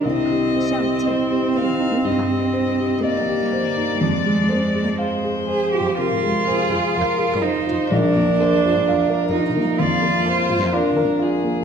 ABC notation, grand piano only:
X:1
M:4/4
L:1/16
Q:1/4=62
K:Cm
V:1 name="Grand piano"
C,, G, c G e G c E G,, G, c G e G c E | F,, A, c A f A c F C, A, c A f A c F | B,,, B, B F f B F B, F,, B, B F f B F B, |]